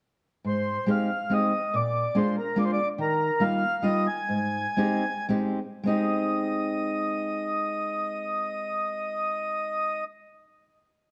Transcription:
0, 0, Header, 1, 3, 480
1, 0, Start_track
1, 0, Key_signature, -4, "major"
1, 0, Tempo, 426136
1, 496, Time_signature, 3, 2, 24, 8
1, 4324, Tempo, 469116
1, 5284, Tempo, 524017
1, 5764, Tempo, 579151
1, 7684, Tempo, 597015
1, 10492, End_track
2, 0, Start_track
2, 0, Title_t, "Accordion"
2, 0, Program_c, 0, 21
2, 531, Note_on_c, 0, 72, 68
2, 1017, Note_off_c, 0, 72, 0
2, 1022, Note_on_c, 0, 77, 57
2, 1500, Note_on_c, 0, 75, 68
2, 1501, Note_off_c, 0, 77, 0
2, 1976, Note_off_c, 0, 75, 0
2, 1978, Note_on_c, 0, 74, 77
2, 2441, Note_on_c, 0, 72, 76
2, 2450, Note_off_c, 0, 74, 0
2, 2654, Note_off_c, 0, 72, 0
2, 2679, Note_on_c, 0, 70, 58
2, 2910, Note_off_c, 0, 70, 0
2, 2913, Note_on_c, 0, 74, 72
2, 2976, Note_off_c, 0, 74, 0
2, 2981, Note_on_c, 0, 72, 50
2, 3053, Note_off_c, 0, 72, 0
2, 3076, Note_on_c, 0, 74, 90
2, 3249, Note_off_c, 0, 74, 0
2, 3395, Note_on_c, 0, 70, 75
2, 3844, Note_on_c, 0, 77, 91
2, 3865, Note_off_c, 0, 70, 0
2, 4318, Note_on_c, 0, 75, 82
2, 4340, Note_off_c, 0, 77, 0
2, 4560, Note_off_c, 0, 75, 0
2, 4564, Note_on_c, 0, 80, 82
2, 5730, Note_off_c, 0, 80, 0
2, 6237, Note_on_c, 0, 75, 58
2, 9633, Note_off_c, 0, 75, 0
2, 10492, End_track
3, 0, Start_track
3, 0, Title_t, "Steel-string acoustic guitar"
3, 0, Program_c, 1, 25
3, 501, Note_on_c, 1, 44, 46
3, 864, Note_off_c, 1, 44, 0
3, 973, Note_on_c, 1, 56, 54
3, 985, Note_on_c, 1, 60, 52
3, 992, Note_on_c, 1, 67, 59
3, 993, Note_on_c, 1, 63, 42
3, 1225, Note_off_c, 1, 56, 0
3, 1231, Note_off_c, 1, 60, 0
3, 1233, Note_off_c, 1, 63, 0
3, 1234, Note_off_c, 1, 67, 0
3, 1459, Note_on_c, 1, 56, 50
3, 1467, Note_on_c, 1, 60, 45
3, 1473, Note_on_c, 1, 63, 47
3, 1479, Note_on_c, 1, 67, 58
3, 1706, Note_off_c, 1, 56, 0
3, 1710, Note_off_c, 1, 60, 0
3, 1713, Note_off_c, 1, 63, 0
3, 1714, Note_off_c, 1, 67, 0
3, 1956, Note_on_c, 1, 46, 62
3, 2306, Note_off_c, 1, 46, 0
3, 2419, Note_on_c, 1, 56, 63
3, 2424, Note_on_c, 1, 58, 45
3, 2430, Note_on_c, 1, 62, 55
3, 2439, Note_on_c, 1, 65, 60
3, 2659, Note_off_c, 1, 56, 0
3, 2661, Note_off_c, 1, 58, 0
3, 2665, Note_off_c, 1, 62, 0
3, 2667, Note_off_c, 1, 65, 0
3, 2882, Note_on_c, 1, 56, 63
3, 2888, Note_on_c, 1, 58, 46
3, 2895, Note_on_c, 1, 62, 50
3, 2903, Note_on_c, 1, 65, 69
3, 3126, Note_off_c, 1, 56, 0
3, 3129, Note_off_c, 1, 58, 0
3, 3133, Note_off_c, 1, 62, 0
3, 3136, Note_off_c, 1, 65, 0
3, 3361, Note_on_c, 1, 51, 61
3, 3713, Note_off_c, 1, 51, 0
3, 3828, Note_on_c, 1, 55, 58
3, 3836, Note_on_c, 1, 58, 54
3, 3836, Note_on_c, 1, 63, 51
3, 3841, Note_on_c, 1, 65, 69
3, 4076, Note_off_c, 1, 55, 0
3, 4079, Note_off_c, 1, 63, 0
3, 4080, Note_off_c, 1, 58, 0
3, 4082, Note_off_c, 1, 65, 0
3, 4307, Note_on_c, 1, 55, 52
3, 4310, Note_on_c, 1, 58, 47
3, 4319, Note_on_c, 1, 63, 55
3, 4322, Note_on_c, 1, 65, 73
3, 4548, Note_off_c, 1, 58, 0
3, 4549, Note_off_c, 1, 55, 0
3, 4554, Note_off_c, 1, 63, 0
3, 4554, Note_off_c, 1, 65, 0
3, 4782, Note_on_c, 1, 44, 54
3, 5151, Note_off_c, 1, 44, 0
3, 5273, Note_on_c, 1, 56, 59
3, 5278, Note_on_c, 1, 60, 64
3, 5287, Note_on_c, 1, 63, 64
3, 5290, Note_on_c, 1, 67, 74
3, 5515, Note_off_c, 1, 56, 0
3, 5518, Note_off_c, 1, 60, 0
3, 5522, Note_off_c, 1, 63, 0
3, 5522, Note_off_c, 1, 67, 0
3, 5751, Note_on_c, 1, 56, 65
3, 5756, Note_on_c, 1, 60, 58
3, 5764, Note_on_c, 1, 63, 53
3, 5766, Note_on_c, 1, 67, 70
3, 5992, Note_off_c, 1, 56, 0
3, 5995, Note_off_c, 1, 60, 0
3, 5998, Note_off_c, 1, 63, 0
3, 5999, Note_off_c, 1, 67, 0
3, 6206, Note_on_c, 1, 56, 69
3, 6225, Note_on_c, 1, 60, 63
3, 6238, Note_on_c, 1, 63, 69
3, 6250, Note_on_c, 1, 67, 68
3, 9604, Note_off_c, 1, 56, 0
3, 9621, Note_off_c, 1, 60, 0
3, 9634, Note_off_c, 1, 63, 0
3, 9646, Note_off_c, 1, 67, 0
3, 10492, End_track
0, 0, End_of_file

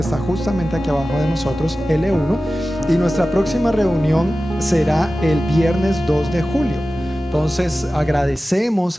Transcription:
0, 0, Header, 1, 5, 480
1, 0, Start_track
1, 0, Key_signature, -5, "minor"
1, 0, Tempo, 684932
1, 29, Time_signature, 6, 3, 24, 8
1, 3868, Tempo, 724638
1, 5750, End_track
2, 0, Start_track
2, 0, Title_t, "Ambient pad"
2, 0, Program_c, 0, 92
2, 0, Note_on_c, 0, 65, 67
2, 32, Note_on_c, 0, 58, 58
2, 34, Note_on_c, 0, 61, 56
2, 1480, Note_on_c, 0, 75, 56
2, 1481, Note_off_c, 0, 65, 0
2, 1483, Note_on_c, 0, 66, 58
2, 1485, Note_off_c, 0, 61, 0
2, 2900, Note_off_c, 0, 75, 0
2, 2901, Note_off_c, 0, 66, 0
2, 2902, Note_on_c, 0, 56, 55
2, 2903, Note_off_c, 0, 58, 0
2, 2904, Note_on_c, 0, 65, 54
2, 2905, Note_on_c, 0, 73, 56
2, 4336, Note_on_c, 0, 72, 47
2, 4342, Note_off_c, 0, 73, 0
2, 5750, Note_off_c, 0, 56, 0
2, 5750, Note_off_c, 0, 65, 0
2, 5750, Note_off_c, 0, 72, 0
2, 5750, End_track
3, 0, Start_track
3, 0, Title_t, "Violin"
3, 0, Program_c, 1, 40
3, 32, Note_on_c, 1, 61, 53
3, 1488, Note_on_c, 1, 63, 55
3, 1499, Note_off_c, 1, 61, 0
3, 2900, Note_off_c, 1, 63, 0
3, 2905, Note_on_c, 1, 65, 60
3, 5625, Note_off_c, 1, 65, 0
3, 5750, End_track
4, 0, Start_track
4, 0, Title_t, "Grand piano"
4, 0, Program_c, 2, 0
4, 0, Control_c, 2, 64, 127
4, 32, Note_on_c, 2, 34, 54
4, 42, Control_c, 2, 64, 0
4, 150, Control_c, 2, 64, 127
4, 278, Note_on_c, 2, 72, 37
4, 527, Note_on_c, 2, 41, 37
4, 665, Note_off_c, 2, 72, 0
4, 768, Note_on_c, 2, 72, 48
4, 912, Note_off_c, 2, 41, 0
4, 1012, Note_on_c, 2, 41, 40
4, 1154, Note_off_c, 2, 72, 0
4, 1252, Note_on_c, 2, 61, 42
4, 1393, Note_off_c, 2, 41, 0
4, 1456, Note_off_c, 2, 34, 0
4, 1485, Note_off_c, 2, 61, 0
4, 1493, Note_on_c, 2, 42, 60
4, 1495, Control_c, 2, 64, 0
4, 1608, Control_c, 2, 64, 127
4, 1728, Note_on_c, 2, 70, 47
4, 1957, Note_on_c, 2, 49, 47
4, 2097, Note_off_c, 2, 70, 0
4, 2200, Note_on_c, 2, 70, 56
4, 2331, Note_off_c, 2, 49, 0
4, 2424, Note_on_c, 2, 49, 47
4, 2573, Note_off_c, 2, 70, 0
4, 2667, Note_on_c, 2, 61, 46
4, 2806, Note_off_c, 2, 49, 0
4, 2878, Note_off_c, 2, 42, 0
4, 2904, Note_off_c, 2, 61, 0
4, 2912, Note_on_c, 2, 37, 61
4, 2914, Control_c, 2, 64, 0
4, 3048, Control_c, 2, 64, 127
4, 3154, Note_on_c, 2, 68, 47
4, 3391, Note_on_c, 2, 44, 40
4, 3532, Note_off_c, 2, 68, 0
4, 3631, Note_on_c, 2, 68, 48
4, 3774, Note_off_c, 2, 44, 0
4, 3874, Note_on_c, 2, 44, 35
4, 4011, Note_off_c, 2, 68, 0
4, 4106, Note_on_c, 2, 65, 30
4, 4248, Note_off_c, 2, 44, 0
4, 4319, Note_off_c, 2, 37, 0
4, 4341, Note_on_c, 2, 36, 37
4, 4342, Note_off_c, 2, 65, 0
4, 4353, Control_c, 2, 64, 0
4, 4481, Control_c, 2, 64, 127
4, 4582, Note_on_c, 2, 68, 26
4, 4822, Note_on_c, 2, 48, 26
4, 4967, Note_off_c, 2, 68, 0
4, 5063, Note_on_c, 2, 68, 30
4, 5209, Note_off_c, 2, 48, 0
4, 5311, Note_on_c, 2, 48, 24
4, 5451, Note_off_c, 2, 68, 0
4, 5555, Note_on_c, 2, 65, 24
4, 5696, Note_off_c, 2, 48, 0
4, 5750, Note_off_c, 2, 36, 0
4, 5750, Note_off_c, 2, 65, 0
4, 5750, End_track
5, 0, Start_track
5, 0, Title_t, "Sub bass"
5, 0, Program_c, 3, 38
5, 31, Note_on_c, 3, 34, 53
5, 1490, Note_on_c, 3, 30, 58
5, 1501, Note_off_c, 3, 34, 0
5, 2906, Note_on_c, 3, 37, 58
5, 2916, Note_off_c, 3, 30, 0
5, 4344, Note_on_c, 3, 36, 50
5, 4353, Note_off_c, 3, 37, 0
5, 5750, Note_off_c, 3, 36, 0
5, 5750, End_track
0, 0, End_of_file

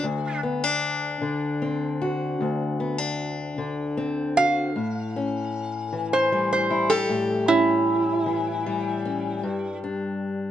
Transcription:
0, 0, Header, 1, 3, 480
1, 0, Start_track
1, 0, Tempo, 782269
1, 25, Time_signature, 12, 3, 24, 8
1, 6447, End_track
2, 0, Start_track
2, 0, Title_t, "Resonator guitar played with a steel bar"
2, 0, Program_c, 0, 25
2, 0, Note_on_c, 0, 66, 95
2, 245, Note_off_c, 0, 66, 0
2, 2682, Note_on_c, 0, 77, 111
2, 3729, Note_off_c, 0, 77, 0
2, 3762, Note_on_c, 0, 72, 75
2, 3987, Note_off_c, 0, 72, 0
2, 4004, Note_on_c, 0, 72, 78
2, 4228, Note_off_c, 0, 72, 0
2, 4232, Note_on_c, 0, 69, 80
2, 4578, Note_off_c, 0, 69, 0
2, 4591, Note_on_c, 0, 64, 91
2, 6002, Note_off_c, 0, 64, 0
2, 6447, End_track
3, 0, Start_track
3, 0, Title_t, "Steel-string acoustic guitar"
3, 0, Program_c, 1, 25
3, 0, Note_on_c, 1, 50, 62
3, 20, Note_on_c, 1, 38, 71
3, 265, Note_on_c, 1, 59, 55
3, 391, Note_off_c, 1, 59, 0
3, 391, Note_on_c, 1, 62, 47
3, 737, Note_off_c, 1, 50, 0
3, 745, Note_on_c, 1, 50, 63
3, 993, Note_on_c, 1, 60, 54
3, 1236, Note_on_c, 1, 66, 65
3, 1463, Note_off_c, 1, 38, 0
3, 1476, Note_on_c, 1, 38, 68
3, 1709, Note_off_c, 1, 62, 0
3, 1718, Note_on_c, 1, 59, 57
3, 1830, Note_off_c, 1, 59, 0
3, 1830, Note_on_c, 1, 62, 49
3, 2186, Note_off_c, 1, 50, 0
3, 2196, Note_on_c, 1, 50, 61
3, 2430, Note_off_c, 1, 60, 0
3, 2438, Note_on_c, 1, 60, 60
3, 2671, Note_off_c, 1, 66, 0
3, 2682, Note_on_c, 1, 66, 62
3, 2883, Note_off_c, 1, 60, 0
3, 2885, Note_off_c, 1, 66, 0
3, 2908, Note_off_c, 1, 62, 0
3, 2911, Note_off_c, 1, 38, 0
3, 2911, Note_off_c, 1, 50, 0
3, 2919, Note_on_c, 1, 45, 73
3, 3167, Note_on_c, 1, 61, 58
3, 3636, Note_on_c, 1, 52, 64
3, 3879, Note_on_c, 1, 55, 56
3, 4114, Note_on_c, 1, 64, 65
3, 4232, Note_off_c, 1, 64, 0
3, 4232, Note_on_c, 1, 67, 58
3, 4346, Note_off_c, 1, 45, 0
3, 4353, Note_on_c, 1, 45, 75
3, 4588, Note_off_c, 1, 61, 0
3, 4596, Note_on_c, 1, 61, 58
3, 5060, Note_off_c, 1, 52, 0
3, 5068, Note_on_c, 1, 52, 63
3, 5308, Note_off_c, 1, 55, 0
3, 5316, Note_on_c, 1, 55, 58
3, 5548, Note_off_c, 1, 61, 0
3, 5556, Note_on_c, 1, 61, 58
3, 5757, Note_off_c, 1, 52, 0
3, 5761, Note_off_c, 1, 61, 0
3, 5787, Note_off_c, 1, 67, 0
3, 5788, Note_off_c, 1, 45, 0
3, 5788, Note_on_c, 1, 43, 70
3, 6036, Note_on_c, 1, 62, 57
3, 6447, Note_off_c, 1, 43, 0
3, 6447, Note_off_c, 1, 55, 0
3, 6447, Note_off_c, 1, 62, 0
3, 6447, End_track
0, 0, End_of_file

